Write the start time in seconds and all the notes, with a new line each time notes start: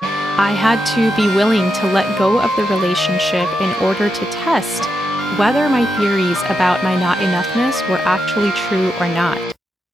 0.02 G2 D3 G3 D5
0.42 F5
0.62 G5
1.01 G5
1.19 C3 G3 F5
1.24 C4
1.60 D#5
2.19 C5
2.41 D#3 A#3 D#4
2.78 D5
2.99 D#5
3.39 D5
3.60 A#2 F3 A#3
3.83 C5
4.80 G2 D3 G3 D5
5.20 F5
5.40 G5
5.79 G5
5.98 C3 G3 C4 F5
6.37 D#5
6.97 G5
7.18 D#3 A#3 D#4
7.57 D5
7.76 D#5
8.17 F5
8.38 A#2 F3 A#3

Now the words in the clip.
I had to be willing to let go of the relationship in order to test whether my theories about my not enoughness were actually true or not.